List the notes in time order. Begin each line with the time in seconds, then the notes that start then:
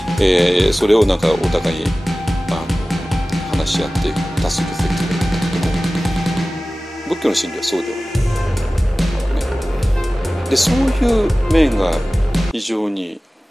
Already playing: F2 F3 C4 G#4 G#5, riser
0.08 snare
0.18 kick, cross-stick, closed hi-hat
0.39 snare, closed hi-hat
0.60 kick, snare, closed hi-hat
0.81 cross-stick, closed hi-hat
1.02 kick, closed hi-hat
1.23 cross-stick, snare, closed hi-hat
1.44 D#2 D#3 A#3 G4 G5, kick, snare, closed hi-hat
1.65 snare, closed hi-hat
1.86 kick, snare, closed hi-hat
2.07 G5, snare, closed hi-hat
2.28 G5, kick, snare, closed hi-hat
2.49 snare, closed hi-hat
2.70 kick, snare, closed hi-hat
2.90 G5, snare, closed hi-hat
3.11 G5, kick, snare, closed hi-hat
3.32 snare, closed hi-hat
3.53 kick, snare, closed hi-hat
3.74 G5, snare, closed hi-hat
3.95 G5, kick, snare, closed hi-hat
4.16 snare, closed hi-hat
4.37 kick, snare, closed hi-hat
4.58 G5, snare, closed hi-hat
4.79 G5, kick, snare, closed hi-hat
4.90 snare
5.00 snare, closed hi-hat
5.11 snare
5.21 G5, kick, snare, closed hi-hat
5.32 snare
5.42 snare, closed hi-hat
5.53 snare
5.63 G5, kick, snare, closed hi-hat
5.74 snare
5.84 snare, closed hi-hat
5.95 snare
6.05 G5, kick, snare, closed hi-hat
6.16 snare
6.26 snare, closed hi-hat
6.37 snare
8.15 F1 G#3 C4 F4, kick, closed hi-hat, crash, sub drop
8.26 F4 G#4 C5
8.36 closed hi-hat
8.57 E1, cross-stick, closed hi-hat
8.78 F1, kick, closed hi-hat
8.99 G1, snare, closed hi-hat
9.20 closed hi-hat
9.31 cross-stick
9.41 C2, closed hi-hat
9.52 cross-stick
9.62 F1, closed hi-hat
9.83 kick, closed hi-hat
9.94 F4 G#4 C5
10.04 closed hi-hat
10.25 F2, cross-stick, closed hi-hat
10.46 closed hi-hat
10.67 G1, snare, closed hi-hat
10.88 cross-stick, closed hi-hat
11.09 F1, closed hi-hat
11.30 F1, kick, cross-stick, closed hi-hat
11.41 F4 G#4 C5
11.51 F1, kick, closed hi-hat
11.62 F4 G#4 C5
11.72 closed hi-hat
11.93 cross-stick, closed hi-hat
12.14 F1, kick, closed hi-hat
12.35 G1, snare, closed hi-hat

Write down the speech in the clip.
えー、それをなんかお互いあの話し合って多数決で決めるんだけども仏教の真理はそうではない。ね、でそういう面が非常に